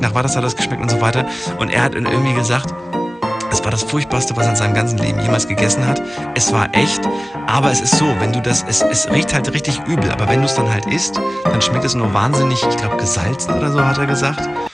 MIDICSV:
0, 0, Header, 1, 2, 480
1, 0, Start_track
1, 0, Key_signature, -2, "major"
1, 0, Tempo, 587084
1, 721, Time_signature, 2, 2, 24, 8
1, 11997, End_track
2, 0, Start_track
2, 0, Title_t, "Honky-tonk piano"
2, 0, Program_c, 0, 3
2, 0, Note_on_c, 0, 29, 51
2, 0, Note_on_c, 0, 41, 54
2, 0, Note_on_c, 0, 70, 74
2, 183, Note_off_c, 0, 29, 0
2, 186, Note_off_c, 0, 41, 0
2, 200, Note_off_c, 0, 70, 0
2, 231, Note_on_c, 0, 53, 35
2, 233, Note_on_c, 0, 77, 71
2, 234, Note_on_c, 0, 50, 33
2, 234, Note_on_c, 0, 58, 31
2, 243, Note_on_c, 0, 65, 48
2, 366, Note_off_c, 0, 53, 0
2, 368, Note_off_c, 0, 50, 0
2, 368, Note_off_c, 0, 58, 0
2, 371, Note_off_c, 0, 65, 0
2, 376, Note_off_c, 0, 77, 0
2, 386, Note_on_c, 0, 81, 68
2, 392, Note_on_c, 0, 69, 53
2, 480, Note_off_c, 0, 69, 0
2, 480, Note_on_c, 0, 46, 58
2, 480, Note_on_c, 0, 79, 76
2, 484, Note_off_c, 0, 81, 0
2, 485, Note_on_c, 0, 34, 62
2, 491, Note_on_c, 0, 67, 52
2, 673, Note_off_c, 0, 46, 0
2, 676, Note_off_c, 0, 34, 0
2, 709, Note_off_c, 0, 79, 0
2, 710, Note_off_c, 0, 67, 0
2, 717, Note_on_c, 0, 46, 87
2, 719, Note_on_c, 0, 77, 97
2, 724, Note_on_c, 0, 74, 66
2, 725, Note_on_c, 0, 65, 82
2, 735, Note_on_c, 0, 62, 54
2, 864, Note_off_c, 0, 62, 0
2, 913, Note_off_c, 0, 77, 0
2, 924, Note_off_c, 0, 46, 0
2, 947, Note_off_c, 0, 74, 0
2, 948, Note_off_c, 0, 65, 0
2, 953, Note_on_c, 0, 53, 39
2, 954, Note_on_c, 0, 81, 83
2, 957, Note_on_c, 0, 58, 47
2, 960, Note_on_c, 0, 62, 53
2, 960, Note_on_c, 0, 69, 71
2, 963, Note_on_c, 0, 77, 64
2, 1088, Note_off_c, 0, 53, 0
2, 1091, Note_off_c, 0, 58, 0
2, 1093, Note_off_c, 0, 62, 0
2, 1195, Note_on_c, 0, 41, 70
2, 1403, Note_off_c, 0, 41, 0
2, 1410, Note_off_c, 0, 69, 0
2, 1412, Note_off_c, 0, 77, 0
2, 1416, Note_off_c, 0, 81, 0
2, 1438, Note_on_c, 0, 82, 88
2, 1441, Note_on_c, 0, 53, 57
2, 1441, Note_on_c, 0, 58, 51
2, 1444, Note_on_c, 0, 62, 59
2, 1449, Note_on_c, 0, 70, 74
2, 1574, Note_off_c, 0, 53, 0
2, 1574, Note_off_c, 0, 58, 0
2, 1577, Note_off_c, 0, 62, 0
2, 1669, Note_off_c, 0, 82, 0
2, 1671, Note_off_c, 0, 70, 0
2, 1681, Note_on_c, 0, 84, 108
2, 1686, Note_on_c, 0, 46, 100
2, 1691, Note_on_c, 0, 72, 78
2, 1700, Note_on_c, 0, 62, 57
2, 1828, Note_off_c, 0, 62, 0
2, 1890, Note_off_c, 0, 46, 0
2, 1911, Note_off_c, 0, 84, 0
2, 1912, Note_off_c, 0, 72, 0
2, 1923, Note_on_c, 0, 53, 51
2, 1923, Note_on_c, 0, 58, 46
2, 1923, Note_on_c, 0, 86, 96
2, 1930, Note_on_c, 0, 74, 63
2, 1930, Note_on_c, 0, 82, 71
2, 1932, Note_on_c, 0, 62, 49
2, 2055, Note_off_c, 0, 53, 0
2, 2056, Note_off_c, 0, 58, 0
2, 2063, Note_off_c, 0, 62, 0
2, 2160, Note_on_c, 0, 41, 70
2, 2309, Note_off_c, 0, 86, 0
2, 2367, Note_off_c, 0, 41, 0
2, 2376, Note_off_c, 0, 74, 0
2, 2376, Note_off_c, 0, 82, 0
2, 2395, Note_on_c, 0, 82, 116
2, 2399, Note_on_c, 0, 58, 54
2, 2400, Note_on_c, 0, 53, 54
2, 2404, Note_on_c, 0, 62, 62
2, 2407, Note_on_c, 0, 70, 80
2, 2534, Note_off_c, 0, 53, 0
2, 2534, Note_off_c, 0, 58, 0
2, 2537, Note_off_c, 0, 62, 0
2, 2592, Note_off_c, 0, 82, 0
2, 2630, Note_off_c, 0, 70, 0
2, 2636, Note_on_c, 0, 84, 115
2, 2638, Note_on_c, 0, 45, 84
2, 2643, Note_on_c, 0, 81, 86
2, 2645, Note_on_c, 0, 72, 81
2, 2846, Note_off_c, 0, 45, 0
2, 2868, Note_off_c, 0, 81, 0
2, 2869, Note_off_c, 0, 72, 0
2, 2870, Note_off_c, 0, 84, 0
2, 2881, Note_on_c, 0, 53, 44
2, 2881, Note_on_c, 0, 81, 90
2, 2885, Note_on_c, 0, 60, 40
2, 2889, Note_on_c, 0, 63, 52
2, 2892, Note_on_c, 0, 69, 71
2, 2892, Note_on_c, 0, 77, 59
2, 3015, Note_off_c, 0, 53, 0
2, 3017, Note_off_c, 0, 60, 0
2, 3020, Note_off_c, 0, 63, 0
2, 3118, Note_on_c, 0, 45, 62
2, 3326, Note_off_c, 0, 45, 0
2, 3337, Note_off_c, 0, 69, 0
2, 3337, Note_off_c, 0, 77, 0
2, 3340, Note_off_c, 0, 81, 0
2, 3351, Note_on_c, 0, 53, 56
2, 3355, Note_on_c, 0, 79, 105
2, 3357, Note_on_c, 0, 60, 61
2, 3357, Note_on_c, 0, 63, 57
2, 3363, Note_on_c, 0, 67, 82
2, 3488, Note_off_c, 0, 53, 0
2, 3492, Note_off_c, 0, 60, 0
2, 3492, Note_off_c, 0, 63, 0
2, 3552, Note_off_c, 0, 79, 0
2, 3588, Note_off_c, 0, 67, 0
2, 3593, Note_on_c, 0, 77, 107
2, 3597, Note_on_c, 0, 46, 95
2, 3599, Note_on_c, 0, 74, 85
2, 3602, Note_on_c, 0, 65, 89
2, 3608, Note_on_c, 0, 62, 62
2, 3740, Note_off_c, 0, 62, 0
2, 3806, Note_off_c, 0, 46, 0
2, 3844, Note_on_c, 0, 53, 43
2, 3847, Note_on_c, 0, 58, 47
2, 3850, Note_on_c, 0, 62, 57
2, 3977, Note_off_c, 0, 53, 0
2, 3979, Note_off_c, 0, 58, 0
2, 3981, Note_off_c, 0, 62, 0
2, 3983, Note_off_c, 0, 77, 0
2, 4050, Note_off_c, 0, 74, 0
2, 4052, Note_off_c, 0, 65, 0
2, 4083, Note_on_c, 0, 74, 79
2, 4087, Note_on_c, 0, 41, 76
2, 4095, Note_on_c, 0, 62, 72
2, 4221, Note_off_c, 0, 62, 0
2, 4225, Note_off_c, 0, 74, 0
2, 4232, Note_on_c, 0, 77, 92
2, 4242, Note_on_c, 0, 65, 61
2, 4291, Note_off_c, 0, 41, 0
2, 4321, Note_on_c, 0, 53, 56
2, 4322, Note_on_c, 0, 75, 98
2, 4328, Note_on_c, 0, 58, 60
2, 4329, Note_off_c, 0, 65, 0
2, 4330, Note_off_c, 0, 77, 0
2, 4331, Note_on_c, 0, 63, 84
2, 4332, Note_on_c, 0, 62, 60
2, 4455, Note_off_c, 0, 53, 0
2, 4460, Note_off_c, 0, 58, 0
2, 4463, Note_off_c, 0, 62, 0
2, 4553, Note_off_c, 0, 63, 0
2, 4553, Note_off_c, 0, 75, 0
2, 4557, Note_on_c, 0, 74, 101
2, 4562, Note_on_c, 0, 43, 96
2, 4571, Note_on_c, 0, 62, 84
2, 4571, Note_on_c, 0, 70, 77
2, 4579, Note_on_c, 0, 58, 58
2, 4708, Note_off_c, 0, 58, 0
2, 4753, Note_off_c, 0, 74, 0
2, 4768, Note_off_c, 0, 43, 0
2, 4793, Note_off_c, 0, 62, 0
2, 4793, Note_off_c, 0, 70, 0
2, 4800, Note_on_c, 0, 77, 89
2, 4801, Note_on_c, 0, 55, 42
2, 4806, Note_on_c, 0, 58, 48
2, 4806, Note_on_c, 0, 62, 61
2, 4806, Note_on_c, 0, 65, 73
2, 4811, Note_on_c, 0, 74, 60
2, 4935, Note_off_c, 0, 55, 0
2, 4938, Note_off_c, 0, 58, 0
2, 4938, Note_off_c, 0, 62, 0
2, 5045, Note_on_c, 0, 38, 80
2, 5250, Note_off_c, 0, 38, 0
2, 5254, Note_off_c, 0, 65, 0
2, 5256, Note_off_c, 0, 74, 0
2, 5260, Note_off_c, 0, 77, 0
2, 5283, Note_on_c, 0, 55, 61
2, 5288, Note_on_c, 0, 79, 95
2, 5291, Note_on_c, 0, 58, 61
2, 5293, Note_on_c, 0, 67, 77
2, 5295, Note_on_c, 0, 62, 64
2, 5416, Note_off_c, 0, 55, 0
2, 5421, Note_off_c, 0, 58, 0
2, 5425, Note_off_c, 0, 62, 0
2, 5480, Note_off_c, 0, 79, 0
2, 5513, Note_off_c, 0, 67, 0
2, 5521, Note_on_c, 0, 81, 119
2, 5523, Note_on_c, 0, 43, 103
2, 5530, Note_on_c, 0, 69, 88
2, 5542, Note_on_c, 0, 58, 60
2, 5669, Note_off_c, 0, 58, 0
2, 5715, Note_off_c, 0, 81, 0
2, 5728, Note_off_c, 0, 43, 0
2, 5751, Note_off_c, 0, 69, 0
2, 5759, Note_on_c, 0, 82, 112
2, 5763, Note_on_c, 0, 55, 58
2, 5764, Note_on_c, 0, 58, 46
2, 5769, Note_on_c, 0, 62, 58
2, 5771, Note_on_c, 0, 70, 77
2, 5772, Note_on_c, 0, 79, 78
2, 5896, Note_off_c, 0, 55, 0
2, 5897, Note_off_c, 0, 58, 0
2, 5900, Note_off_c, 0, 62, 0
2, 6004, Note_on_c, 0, 38, 81
2, 6208, Note_off_c, 0, 38, 0
2, 6215, Note_off_c, 0, 70, 0
2, 6215, Note_off_c, 0, 79, 0
2, 6217, Note_off_c, 0, 82, 0
2, 6239, Note_on_c, 0, 79, 124
2, 6241, Note_on_c, 0, 58, 58
2, 6243, Note_on_c, 0, 55, 62
2, 6246, Note_on_c, 0, 62, 60
2, 6247, Note_on_c, 0, 67, 86
2, 6374, Note_off_c, 0, 58, 0
2, 6375, Note_off_c, 0, 55, 0
2, 6378, Note_off_c, 0, 62, 0
2, 6469, Note_off_c, 0, 67, 0
2, 6470, Note_off_c, 0, 79, 0
2, 6478, Note_on_c, 0, 81, 127
2, 6479, Note_on_c, 0, 42, 106
2, 6489, Note_on_c, 0, 69, 85
2, 6492, Note_on_c, 0, 78, 100
2, 6686, Note_off_c, 0, 42, 0
2, 6706, Note_off_c, 0, 78, 0
2, 6709, Note_off_c, 0, 81, 0
2, 6710, Note_off_c, 0, 69, 0
2, 6718, Note_on_c, 0, 78, 92
2, 6720, Note_on_c, 0, 60, 55
2, 6721, Note_on_c, 0, 57, 57
2, 6727, Note_on_c, 0, 62, 59
2, 6727, Note_on_c, 0, 74, 68
2, 6729, Note_on_c, 0, 66, 72
2, 6853, Note_off_c, 0, 60, 0
2, 6854, Note_off_c, 0, 57, 0
2, 6858, Note_off_c, 0, 62, 0
2, 6955, Note_on_c, 0, 42, 79
2, 7163, Note_off_c, 0, 42, 0
2, 7173, Note_off_c, 0, 74, 0
2, 7174, Note_off_c, 0, 66, 0
2, 7177, Note_off_c, 0, 78, 0
2, 7198, Note_on_c, 0, 57, 60
2, 7199, Note_on_c, 0, 75, 127
2, 7200, Note_on_c, 0, 60, 62
2, 7204, Note_on_c, 0, 62, 64
2, 7206, Note_on_c, 0, 63, 93
2, 7332, Note_off_c, 0, 57, 0
2, 7333, Note_off_c, 0, 60, 0
2, 7336, Note_off_c, 0, 62, 0
2, 7428, Note_off_c, 0, 63, 0
2, 7429, Note_off_c, 0, 75, 0
2, 7439, Note_on_c, 0, 74, 98
2, 7440, Note_on_c, 0, 43, 94
2, 7449, Note_on_c, 0, 70, 74
2, 7451, Note_on_c, 0, 62, 77
2, 7458, Note_on_c, 0, 58, 61
2, 7586, Note_off_c, 0, 58, 0
2, 7645, Note_off_c, 0, 43, 0
2, 7684, Note_off_c, 0, 62, 0
2, 7686, Note_on_c, 0, 55, 48
2, 7690, Note_on_c, 0, 58, 54
2, 7696, Note_on_c, 0, 62, 56
2, 7817, Note_off_c, 0, 55, 0
2, 7820, Note_off_c, 0, 58, 0
2, 7824, Note_off_c, 0, 62, 0
2, 7893, Note_off_c, 0, 70, 0
2, 7897, Note_off_c, 0, 74, 0
2, 7918, Note_on_c, 0, 38, 85
2, 8124, Note_off_c, 0, 38, 0
2, 8156, Note_on_c, 0, 35, 96
2, 8157, Note_on_c, 0, 47, 95
2, 8351, Note_off_c, 0, 35, 0
2, 8351, Note_off_c, 0, 47, 0
2, 8399, Note_on_c, 0, 79, 117
2, 8400, Note_on_c, 0, 48, 99
2, 8408, Note_on_c, 0, 76, 95
2, 8412, Note_on_c, 0, 67, 90
2, 8416, Note_on_c, 0, 64, 68
2, 8544, Note_off_c, 0, 64, 0
2, 8605, Note_off_c, 0, 48, 0
2, 8628, Note_off_c, 0, 76, 0
2, 8629, Note_off_c, 0, 79, 0
2, 8630, Note_off_c, 0, 67, 0
2, 8635, Note_on_c, 0, 82, 100
2, 8641, Note_on_c, 0, 55, 54
2, 8643, Note_on_c, 0, 60, 52
2, 8645, Note_on_c, 0, 64, 57
2, 8645, Note_on_c, 0, 70, 79
2, 8648, Note_on_c, 0, 79, 85
2, 8773, Note_off_c, 0, 55, 0
2, 8774, Note_off_c, 0, 60, 0
2, 8776, Note_off_c, 0, 64, 0
2, 8874, Note_on_c, 0, 43, 77
2, 9081, Note_off_c, 0, 43, 0
2, 9090, Note_off_c, 0, 70, 0
2, 9092, Note_off_c, 0, 79, 0
2, 9094, Note_off_c, 0, 82, 0
2, 9123, Note_on_c, 0, 55, 69
2, 9123, Note_on_c, 0, 84, 118
2, 9127, Note_on_c, 0, 60, 62
2, 9131, Note_on_c, 0, 64, 67
2, 9137, Note_on_c, 0, 72, 102
2, 9254, Note_off_c, 0, 55, 0
2, 9257, Note_off_c, 0, 60, 0
2, 9260, Note_off_c, 0, 64, 0
2, 9314, Note_off_c, 0, 84, 0
2, 9352, Note_off_c, 0, 72, 0
2, 9364, Note_on_c, 0, 41, 104
2, 9365, Note_on_c, 0, 86, 127
2, 9371, Note_on_c, 0, 74, 102
2, 9380, Note_on_c, 0, 57, 75
2, 9507, Note_off_c, 0, 57, 0
2, 9567, Note_off_c, 0, 41, 0
2, 9589, Note_off_c, 0, 74, 0
2, 9591, Note_off_c, 0, 86, 0
2, 9608, Note_on_c, 0, 87, 99
2, 9610, Note_on_c, 0, 57, 48
2, 9611, Note_on_c, 0, 60, 49
2, 9616, Note_on_c, 0, 65, 65
2, 9618, Note_on_c, 0, 75, 77
2, 9621, Note_on_c, 0, 84, 73
2, 9740, Note_off_c, 0, 57, 0
2, 9740, Note_off_c, 0, 60, 0
2, 9744, Note_off_c, 0, 65, 0
2, 9841, Note_on_c, 0, 36, 93
2, 9989, Note_off_c, 0, 87, 0
2, 10045, Note_off_c, 0, 36, 0
2, 10057, Note_off_c, 0, 75, 0
2, 10058, Note_off_c, 0, 84, 0
2, 10084, Note_on_c, 0, 84, 127
2, 10085, Note_on_c, 0, 57, 75
2, 10087, Note_on_c, 0, 60, 66
2, 10088, Note_on_c, 0, 65, 83
2, 10091, Note_on_c, 0, 72, 105
2, 10216, Note_off_c, 0, 57, 0
2, 10217, Note_off_c, 0, 60, 0
2, 10218, Note_off_c, 0, 65, 0
2, 10309, Note_off_c, 0, 72, 0
2, 10310, Note_off_c, 0, 84, 0
2, 10320, Note_on_c, 0, 46, 105
2, 10321, Note_on_c, 0, 82, 114
2, 10326, Note_on_c, 0, 70, 94
2, 10328, Note_on_c, 0, 77, 91
2, 10335, Note_on_c, 0, 62, 72
2, 10463, Note_off_c, 0, 62, 0
2, 10524, Note_off_c, 0, 46, 0
2, 10546, Note_off_c, 0, 70, 0
2, 10548, Note_off_c, 0, 77, 0
2, 10548, Note_off_c, 0, 82, 0
2, 10555, Note_on_c, 0, 86, 96
2, 10558, Note_on_c, 0, 53, 60
2, 10563, Note_on_c, 0, 58, 56
2, 10563, Note_on_c, 0, 82, 81
2, 10564, Note_on_c, 0, 74, 85
2, 10565, Note_on_c, 0, 65, 56
2, 10691, Note_off_c, 0, 53, 0
2, 10694, Note_off_c, 0, 58, 0
2, 10696, Note_off_c, 0, 65, 0
2, 10792, Note_on_c, 0, 41, 81
2, 10941, Note_off_c, 0, 86, 0
2, 10999, Note_off_c, 0, 41, 0
2, 11009, Note_off_c, 0, 74, 0
2, 11009, Note_off_c, 0, 82, 0
2, 11026, Note_on_c, 0, 53, 63
2, 11026, Note_on_c, 0, 87, 127
2, 11028, Note_on_c, 0, 58, 69
2, 11036, Note_on_c, 0, 75, 95
2, 11037, Note_on_c, 0, 65, 61
2, 11162, Note_off_c, 0, 53, 0
2, 11164, Note_off_c, 0, 58, 0
2, 11170, Note_off_c, 0, 65, 0
2, 11224, Note_off_c, 0, 87, 0
2, 11261, Note_off_c, 0, 75, 0
2, 11267, Note_on_c, 0, 38, 101
2, 11267, Note_on_c, 0, 89, 127
2, 11275, Note_on_c, 0, 77, 97
2, 11279, Note_on_c, 0, 86, 105
2, 11464, Note_off_c, 0, 89, 0
2, 11476, Note_off_c, 0, 38, 0
2, 11500, Note_off_c, 0, 77, 0
2, 11503, Note_off_c, 0, 86, 0
2, 11515, Note_on_c, 0, 91, 97
2, 11519, Note_on_c, 0, 53, 47
2, 11520, Note_on_c, 0, 58, 56
2, 11523, Note_on_c, 0, 65, 55
2, 11524, Note_on_c, 0, 79, 79
2, 11651, Note_off_c, 0, 53, 0
2, 11652, Note_off_c, 0, 58, 0
2, 11654, Note_off_c, 0, 65, 0
2, 11709, Note_off_c, 0, 91, 0
2, 11745, Note_off_c, 0, 79, 0
2, 11752, Note_on_c, 0, 38, 81
2, 11754, Note_on_c, 0, 77, 99
2, 11763, Note_on_c, 0, 65, 77
2, 11891, Note_off_c, 0, 65, 0
2, 11896, Note_off_c, 0, 77, 0
2, 11902, Note_on_c, 0, 82, 95
2, 11914, Note_on_c, 0, 70, 59
2, 11959, Note_off_c, 0, 38, 0
2, 11997, Note_off_c, 0, 70, 0
2, 11997, Note_off_c, 0, 82, 0
2, 11997, End_track
0, 0, End_of_file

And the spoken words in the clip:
nach was hat das geschmeckt und so weiter. Und er hat irgendwie gesagt, es war das Furchtbarste, was er in seinem ganzen Leben jemals gegessen hat. Es war echt, aber es ist so, wenn du das, es, es riecht halt richtig übel, aber wenn du es dann halt isst, dann schmeckt es nur wahnsinnig, ich glaube, gesalzen oder so, hat er gesagt.